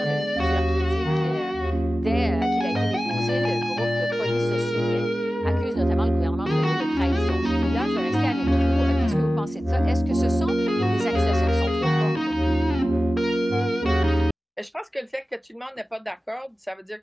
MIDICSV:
0, 0, Header, 1, 4, 480
1, 0, Start_track
1, 0, Key_signature, -6, "minor"
1, 0, Tempo, 672646
1, 266, Time_signature, 4, 2, 24, 8
1, 10209, End_track
2, 0, Start_track
2, 0, Title_t, "Lead electric guitar"
2, 0, Program_c, 0, 29
2, 0, Note_on_c, 0, 74, 75
2, 263, Note_off_c, 0, 74, 0
2, 285, Note_on_c, 0, 66, 87
2, 1206, Note_off_c, 0, 66, 0
2, 1726, Note_on_c, 0, 78, 93
2, 1858, Note_off_c, 0, 78, 0
2, 1858, Note_on_c, 0, 80, 69
2, 1954, Note_off_c, 0, 80, 0
2, 1971, Note_on_c, 0, 75, 74
2, 2081, Note_off_c, 0, 75, 0
2, 2099, Note_on_c, 0, 80, 86
2, 2194, Note_off_c, 0, 80, 0
2, 2217, Note_on_c, 0, 80, 74
2, 2324, Note_off_c, 0, 80, 0
2, 2348, Note_on_c, 0, 74, 80
2, 2439, Note_off_c, 0, 74, 0
2, 2462, Note_on_c, 0, 80, 72
2, 2567, Note_off_c, 0, 80, 0
2, 2587, Note_on_c, 0, 80, 73
2, 2678, Note_off_c, 0, 80, 0
2, 2698, Note_on_c, 0, 74, 79
2, 2914, Note_off_c, 0, 74, 0
2, 2942, Note_on_c, 0, 70, 87
2, 4094, Note_off_c, 0, 70, 0
2, 4613, Note_on_c, 0, 68, 96
2, 4722, Note_off_c, 0, 68, 0
2, 4733, Note_on_c, 0, 66, 75
2, 4855, Note_off_c, 0, 66, 0
2, 4855, Note_on_c, 0, 63, 81
2, 4973, Note_off_c, 0, 63, 0
2, 4973, Note_on_c, 0, 61, 87
2, 5071, Note_off_c, 0, 61, 0
2, 5084, Note_on_c, 0, 68, 88
2, 5197, Note_off_c, 0, 68, 0
2, 5206, Note_on_c, 0, 66, 86
2, 5308, Note_off_c, 0, 66, 0
2, 5319, Note_on_c, 0, 63, 81
2, 5435, Note_off_c, 0, 63, 0
2, 5450, Note_on_c, 0, 61, 81
2, 5550, Note_off_c, 0, 61, 0
2, 5564, Note_on_c, 0, 68, 80
2, 5677, Note_off_c, 0, 68, 0
2, 5693, Note_on_c, 0, 66, 75
2, 5791, Note_off_c, 0, 66, 0
2, 5811, Note_on_c, 0, 63, 77
2, 5936, Note_off_c, 0, 63, 0
2, 5936, Note_on_c, 0, 61, 84
2, 6033, Note_off_c, 0, 61, 0
2, 6050, Note_on_c, 0, 61, 87
2, 6503, Note_off_c, 0, 61, 0
2, 7481, Note_on_c, 0, 70, 84
2, 7596, Note_off_c, 0, 70, 0
2, 7621, Note_on_c, 0, 68, 75
2, 7725, Note_off_c, 0, 68, 0
2, 7725, Note_on_c, 0, 66, 74
2, 7838, Note_off_c, 0, 66, 0
2, 7852, Note_on_c, 0, 70, 82
2, 7951, Note_off_c, 0, 70, 0
2, 7959, Note_on_c, 0, 68, 73
2, 8086, Note_off_c, 0, 68, 0
2, 8086, Note_on_c, 0, 66, 87
2, 8188, Note_off_c, 0, 66, 0
2, 8195, Note_on_c, 0, 70, 85
2, 8328, Note_off_c, 0, 70, 0
2, 8328, Note_on_c, 0, 68, 74
2, 8429, Note_off_c, 0, 68, 0
2, 8438, Note_on_c, 0, 66, 85
2, 8664, Note_off_c, 0, 66, 0
2, 8682, Note_on_c, 0, 63, 78
2, 9139, Note_off_c, 0, 63, 0
2, 9399, Note_on_c, 0, 70, 106
2, 9857, Note_off_c, 0, 70, 0
2, 9888, Note_on_c, 0, 66, 89
2, 9999, Note_off_c, 0, 66, 0
2, 10018, Note_on_c, 0, 63, 75
2, 10209, Note_off_c, 0, 63, 0
2, 10209, End_track
3, 0, Start_track
3, 0, Title_t, "Tine electric piano"
3, 0, Program_c, 1, 4
3, 0, Note_on_c, 1, 56, 71
3, 0, Note_on_c, 1, 59, 63
3, 0, Note_on_c, 1, 62, 66
3, 0, Note_on_c, 1, 68, 80
3, 224, Note_off_c, 1, 56, 0
3, 224, Note_off_c, 1, 59, 0
3, 225, Note_off_c, 1, 62, 0
3, 227, Note_off_c, 1, 68, 0
3, 254, Note_on_c, 1, 61, 67
3, 256, Note_on_c, 1, 54, 70
3, 256, Note_on_c, 1, 58, 59
3, 261, Note_on_c, 1, 77, 75
3, 1165, Note_off_c, 1, 61, 0
3, 1166, Note_off_c, 1, 54, 0
3, 1166, Note_off_c, 1, 58, 0
3, 1168, Note_off_c, 1, 77, 0
3, 1225, Note_on_c, 1, 54, 71
3, 1226, Note_on_c, 1, 58, 63
3, 1228, Note_on_c, 1, 61, 65
3, 1233, Note_on_c, 1, 65, 77
3, 1451, Note_off_c, 1, 54, 0
3, 1452, Note_off_c, 1, 58, 0
3, 1453, Note_off_c, 1, 61, 0
3, 1455, Note_off_c, 1, 65, 0
3, 1461, Note_on_c, 1, 61, 77
3, 1463, Note_on_c, 1, 54, 88
3, 1464, Note_on_c, 1, 58, 84
3, 1466, Note_on_c, 1, 68, 98
3, 2142, Note_off_c, 1, 61, 0
3, 2143, Note_off_c, 1, 54, 0
3, 2143, Note_off_c, 1, 58, 0
3, 2144, Note_off_c, 1, 68, 0
3, 2172, Note_on_c, 1, 56, 73
3, 2177, Note_on_c, 1, 59, 67
3, 2180, Note_on_c, 1, 65, 72
3, 2182, Note_on_c, 1, 62, 62
3, 3084, Note_off_c, 1, 56, 0
3, 3086, Note_off_c, 1, 59, 0
3, 3088, Note_off_c, 1, 62, 0
3, 3088, Note_off_c, 1, 65, 0
3, 3144, Note_on_c, 1, 56, 58
3, 3144, Note_on_c, 1, 59, 54
3, 3149, Note_on_c, 1, 62, 55
3, 3152, Note_on_c, 1, 68, 61
3, 3370, Note_off_c, 1, 56, 0
3, 3370, Note_off_c, 1, 59, 0
3, 3372, Note_off_c, 1, 62, 0
3, 3374, Note_off_c, 1, 68, 0
3, 3383, Note_on_c, 1, 56, 73
3, 3386, Note_on_c, 1, 59, 61
3, 3391, Note_on_c, 1, 62, 64
3, 3392, Note_on_c, 1, 68, 83
3, 4063, Note_off_c, 1, 56, 0
3, 4064, Note_off_c, 1, 59, 0
3, 4067, Note_off_c, 1, 62, 0
3, 4067, Note_off_c, 1, 68, 0
3, 4098, Note_on_c, 1, 54, 82
3, 4101, Note_on_c, 1, 58, 71
3, 4107, Note_on_c, 1, 61, 81
3, 4109, Note_on_c, 1, 65, 88
3, 5007, Note_off_c, 1, 54, 0
3, 5009, Note_off_c, 1, 58, 0
3, 5011, Note_off_c, 1, 61, 0
3, 5013, Note_off_c, 1, 65, 0
3, 5060, Note_on_c, 1, 54, 56
3, 5064, Note_on_c, 1, 58, 55
3, 5064, Note_on_c, 1, 61, 55
3, 5069, Note_on_c, 1, 65, 67
3, 5287, Note_off_c, 1, 58, 0
3, 5288, Note_off_c, 1, 54, 0
3, 5290, Note_off_c, 1, 61, 0
3, 5292, Note_off_c, 1, 65, 0
3, 5295, Note_on_c, 1, 54, 75
3, 5296, Note_on_c, 1, 58, 72
3, 5301, Note_on_c, 1, 61, 64
3, 5304, Note_on_c, 1, 63, 83
3, 5979, Note_off_c, 1, 54, 0
3, 5979, Note_off_c, 1, 58, 0
3, 5982, Note_off_c, 1, 61, 0
3, 5984, Note_off_c, 1, 63, 0
3, 6009, Note_on_c, 1, 54, 76
3, 6018, Note_on_c, 1, 58, 60
3, 6020, Note_on_c, 1, 61, 68
3, 6023, Note_on_c, 1, 65, 80
3, 6923, Note_off_c, 1, 54, 0
3, 6927, Note_off_c, 1, 58, 0
3, 6928, Note_off_c, 1, 61, 0
3, 6930, Note_off_c, 1, 65, 0
3, 6976, Note_on_c, 1, 54, 76
3, 6983, Note_on_c, 1, 58, 68
3, 6983, Note_on_c, 1, 61, 69
3, 6988, Note_on_c, 1, 63, 79
3, 7198, Note_off_c, 1, 54, 0
3, 7204, Note_off_c, 1, 58, 0
3, 7205, Note_off_c, 1, 61, 0
3, 7206, Note_on_c, 1, 54, 93
3, 7212, Note_off_c, 1, 63, 0
3, 7212, Note_on_c, 1, 58, 83
3, 7214, Note_on_c, 1, 61, 86
3, 7217, Note_on_c, 1, 65, 101
3, 7895, Note_off_c, 1, 54, 0
3, 7898, Note_off_c, 1, 58, 0
3, 7898, Note_off_c, 1, 61, 0
3, 7900, Note_off_c, 1, 65, 0
3, 7933, Note_on_c, 1, 58, 67
3, 7934, Note_on_c, 1, 54, 70
3, 7938, Note_on_c, 1, 61, 70
3, 7942, Note_on_c, 1, 77, 77
3, 8844, Note_off_c, 1, 58, 0
3, 8845, Note_off_c, 1, 54, 0
3, 8847, Note_off_c, 1, 61, 0
3, 8849, Note_off_c, 1, 77, 0
3, 8894, Note_on_c, 1, 54, 66
3, 8901, Note_on_c, 1, 58, 58
3, 8904, Note_on_c, 1, 61, 59
3, 8904, Note_on_c, 1, 65, 75
3, 9125, Note_off_c, 1, 54, 0
3, 9129, Note_off_c, 1, 58, 0
3, 9130, Note_off_c, 1, 61, 0
3, 9130, Note_off_c, 1, 65, 0
3, 9134, Note_on_c, 1, 54, 77
3, 9141, Note_on_c, 1, 58, 70
3, 9142, Note_on_c, 1, 61, 68
3, 9146, Note_on_c, 1, 65, 86
3, 9818, Note_off_c, 1, 54, 0
3, 9822, Note_off_c, 1, 58, 0
3, 9822, Note_off_c, 1, 61, 0
3, 9824, Note_off_c, 1, 65, 0
3, 9863, Note_on_c, 1, 54, 74
3, 9864, Note_on_c, 1, 58, 70
3, 9865, Note_on_c, 1, 61, 63
3, 9866, Note_on_c, 1, 68, 84
3, 10209, Note_off_c, 1, 54, 0
3, 10209, Note_off_c, 1, 58, 0
3, 10209, Note_off_c, 1, 61, 0
3, 10209, Note_off_c, 1, 68, 0
3, 10209, End_track
4, 0, Start_track
4, 0, Title_t, "Bass clarinet"
4, 0, Program_c, 2, 71
4, 24, Note_on_c, 2, 50, 79
4, 138, Note_off_c, 2, 50, 0
4, 266, Note_on_c, 2, 39, 88
4, 692, Note_off_c, 2, 39, 0
4, 740, Note_on_c, 2, 51, 81
4, 956, Note_off_c, 2, 51, 0
4, 1109, Note_on_c, 2, 39, 73
4, 1424, Note_off_c, 2, 39, 0
4, 1466, Note_on_c, 2, 39, 85
4, 1678, Note_off_c, 2, 39, 0
4, 1949, Note_on_c, 2, 44, 78
4, 2060, Note_off_c, 2, 44, 0
4, 2191, Note_on_c, 2, 46, 82
4, 2614, Note_off_c, 2, 46, 0
4, 2666, Note_on_c, 2, 46, 83
4, 2878, Note_off_c, 2, 46, 0
4, 3030, Note_on_c, 2, 46, 83
4, 3344, Note_off_c, 2, 46, 0
4, 3384, Note_on_c, 2, 46, 79
4, 3597, Note_off_c, 2, 46, 0
4, 3865, Note_on_c, 2, 41, 75
4, 3977, Note_off_c, 2, 41, 0
4, 4109, Note_on_c, 2, 39, 91
4, 4533, Note_off_c, 2, 39, 0
4, 4591, Note_on_c, 2, 51, 82
4, 4801, Note_off_c, 2, 51, 0
4, 4951, Note_on_c, 2, 39, 79
4, 5264, Note_off_c, 2, 39, 0
4, 5303, Note_on_c, 2, 39, 82
4, 5516, Note_off_c, 2, 39, 0
4, 5783, Note_on_c, 2, 44, 75
4, 5896, Note_off_c, 2, 44, 0
4, 6022, Note_on_c, 2, 39, 98
4, 6449, Note_off_c, 2, 39, 0
4, 6499, Note_on_c, 2, 51, 85
4, 6714, Note_off_c, 2, 51, 0
4, 6861, Note_on_c, 2, 39, 87
4, 7179, Note_off_c, 2, 39, 0
4, 7218, Note_on_c, 2, 39, 82
4, 7434, Note_off_c, 2, 39, 0
4, 7696, Note_on_c, 2, 44, 81
4, 7812, Note_off_c, 2, 44, 0
4, 7939, Note_on_c, 2, 39, 101
4, 8368, Note_off_c, 2, 39, 0
4, 8428, Note_on_c, 2, 51, 93
4, 8639, Note_off_c, 2, 51, 0
4, 8791, Note_on_c, 2, 39, 85
4, 9104, Note_off_c, 2, 39, 0
4, 9142, Note_on_c, 2, 39, 87
4, 9356, Note_off_c, 2, 39, 0
4, 9628, Note_on_c, 2, 44, 78
4, 9739, Note_off_c, 2, 44, 0
4, 9868, Note_on_c, 2, 39, 98
4, 10209, Note_off_c, 2, 39, 0
4, 10209, End_track
0, 0, End_of_file